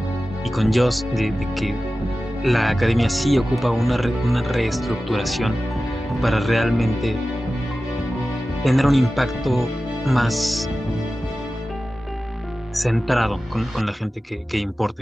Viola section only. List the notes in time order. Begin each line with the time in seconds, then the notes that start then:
Already playing: C#4
0.31 C#4
0.65 C#4
0.98 C#4
1.33 C#4
1.67 C#4
2.01 C#4
2.35 C#4
2.70 C#4
3.03 C#4
3.37 D4
3.72 D4
4.06 D4
4.40 D4
4.75 D4
5.08 D4
5.43 D4
5.77 D4
6.11 D4
6.45 D4
6.79 D4
7.13 D4
7.48 D4
7.82 D4
8.15 D4
8.49 D4
8.83 D4
9.18 D4
9.52 D4
9.86 D4
10.19 D4
10.54 D4
10.88 D4
11.23 D4